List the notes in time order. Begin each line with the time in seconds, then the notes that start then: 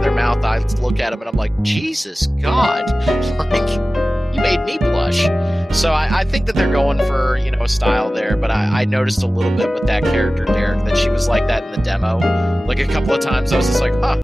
Already playing: G#1 F#3 A#3 B3 C#4 G4 A#4
0.04 B3 G#4
0.71 high conga
0.90 muted conga, high conga
1.13 muted conga
1.33 G#1, high conga, low conga
1.58 G#2
1.76 low conga
2.21 C#2
2.44 B3 C#4 F#4 A#4
2.57 E5
2.62 F5, muted hollow-body jazz guitar stroke, high conga
2.66 G#4
2.87 B1, high conga
3.06 E1 B3 C#4 F#4 A#4 D#5, low conga
3.51 F1 G#3 A#3 D#4 F4 G4 D5
3.75 muted conga
3.95 D#4 C5
4.38 G#4 F5, muted conga, high conga
4.81 A#1 F4 D5, high conga, low conga
5.06 F2
5.18 D5
5.24 G4 D#5, muted conga, low conga
5.48 muted conga
5.69 F1 G#3 D#4 G4 A#4
6.10 muted hollow-body jazz guitar stroke, muted conga, high conga
6.35 muted conga, high conga
6.55 G#1 G#3 B3 C#4 F#4 A#4, low conga
6.99 F#4 C#5
7.23 muted conga
7.85 F#3 B3 C#4 D#4 B4, muted conga, high conga
8.30 G#1, high conga, low conga
8.54 G#2
8.73 low conga
9.17 F#2
9.41 B3 C#4 F#4 A#4
9.58 B4, muted hollow-body jazz guitar stroke, muted conga, high conga
9.63 D#4
9.82 G#1, muted conga, high conga
10.02 E1 B3 C#4 F#4 A#4, low conga
10.47 F1 G3 G#3 A#3 D#4 C5
10.71 muted conga
10.90 F4 D5
11.34 G4 D#5, high conga
11.77 A#1, high conga, low conga
12.01 F2
12.20 G#3 A#3 D#4 G4 G#4 F5, low conga
12.65 F1
12.88 G#3 D#4 G4 A#4
13.06 A#4, muted hollow-body jazz guitar stroke, muted conga, high conga
13.10 C#4
13.31 G1, high conga
13.51 G#1 F#3 B3 C#4 F#4 A#4, low conga
13.75 D#4 B4
13.94 muted conga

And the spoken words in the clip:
their mouth i look at them and i'm like jesus god like you made me blush so I, I think that they're going for you know a style there but I, I noticed a little bit with that character derek that she was like that in the demo like a couple of times i was just like huh